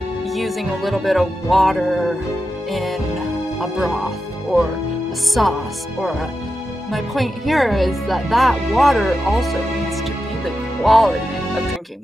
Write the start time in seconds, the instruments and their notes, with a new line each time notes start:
Already playing: string section A3 C#4 F#4 C#5, viola section C#4, french horn section F#4, violin section C#5 A5
0.11 double bass section F#1, tuba F#1, cello section F#2, viola section C#4, violin section C#5
0.38 double bass section F#1, tuba F#1, cello section F#2, viola section C#4, violin section C#5
0.64 double bass section F#1, tuba F#1, cello section F#2, viola section C#4, violin section C#5, taiko mid
0.90 double bass section F#1, tuba F#1, cello section F#2, viola section C#4, french horn section D#4, violin section C#5, taiko low-mid
1.17 double bass section F#1, tuba F#1, cello section F#2, viola section C#4, violin section C#5, taiko low
1.43 double bass section G#1, tuba G#1, cello section G#2, timpani G#2, viola section G#3, string section G#3 D#4 C5, french horn section D#4, violin section C5, taiko
1.70 double bass section G#1, tuba G#1, cello section G#2, viola section G#3, violin section C5
1.95 double bass section G#1, tuba G#1, cello section G#2, viola section G#3, french horn section F#4, violin section C5
2.21 double bass section G#1, tuba G#1, cello section G#2, viola section G#3, violin section C5, taiko
2.47 double bass section G#1, tuba G#1, cello section G#2, viola section G#3, french horn section G#4, violin section C5 G#5
2.73 double bass section G#1, tuba G#1, cello section G#2, viola section G#3, violin section C5
2.99 double bass section G#1, tuba G#1, cello section G#2, viola section G#3, french horn section D#4, violin section C5, taiko
3.25 double bass section G#1, tuba G#1, cello section G#2, viola section G#3, violin section C5
3.51 double bass section G#1, tuba G#1, cello section G#2, viola section G#3, french horn section F#4, violin section C5
3.78 double bass section G#1, tuba G#1, cello section G#2, viola section G#3, violin section C5, taiko
4.03 double bass section G#1, tuba G#1, cello section G#2, viola section G#3, french horn section G#4, violin section C5
4.30 double bass section G#1, tuba G#1, cello section G#2, viola section G#3, french horn section E4, violin section C5
4.44 french horn section D#4
4.55 double bass section E1, tuba E1, cello section E2, viola section G#3, string section E4 B4, french horn section E4, violin section B4 G#5, taiko
4.82 double bass section E1, tuba E1, cello section E2, viola section G#3, violin section B4
5.09 double bass section E1, tuba E1, cello section E2, viola section G#3, french horn section G#4, violin section B4
5.35 double bass section E1, tuba E1, cello section E2, viola section G#3, violin section B4, taiko
5.61 double bass section E1, tuba E1, cello section E2, viola section G#3, french horn section E4, violin section B4
5.88 double bass section E1, tuba E1, cello section E2, viola section G#3, violin section B4
6.14 double bass section E1, tuba E1, cello section E2, viola section G#3, french horn section B3, violin section B4, taiko
6.40 double bass section E1, tuba E1, cello section E2, viola section G#3, violin section B4
6.66 double bass section E1, tuba E1, cello section E2, viola section G#3, violin section B4
6.92 double bass section E1, tuba E1, cello section E2 G#3, french horn section G#3, viola section G#3, violin section G#4 B4, flute section G#4, taiko mid
7.18 double bass section E1, tuba E1, cello section E2 B3, viola section G#3, french horn section B3, violin section B4, flute section B4, taiko low-mid
7.44 double bass section E1, tuba E1, cello section E2, viola section G#3, violin section B4, taiko low
7.71 double bass section C#2, tuba C#2, timpani C#3, string section G#3 C#4 G#4 C#5, cello section C#4, french horn section C#4, viola section C#5 E5, flute section C#5, violin section C#5 G#5, taiko
8.24 cello section E4, french horn section E4, violin section E5, flute section E5, taiko mid
8.50 taiko
8.76 taiko mid
9.28 cello section E4, french horn section E4, flute section E5, violin section E5, taiko
9.82 taiko mid
10.06 french horn section G#3, cello section G#3, flute section G#4, violin section G#4, taiko
10.32 french horn section B3, cello section B3, flute section B4, violin section B4, taiko mid
10.85 double bass section F#1, tuba F#1, string section A3 F#4, french horn section C#4, cello section C#4, violin section C#5 F#5 A5, viola section C#5, flute section C#5, taiko
11.38 cello section F#4, french horn section F#4, violin section F#5, flute section F#5, taiko mid
11.65 taiko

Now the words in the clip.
using a little bit of water in a broth or a sauce or a my point here is that that water also needs to be the quality of drinking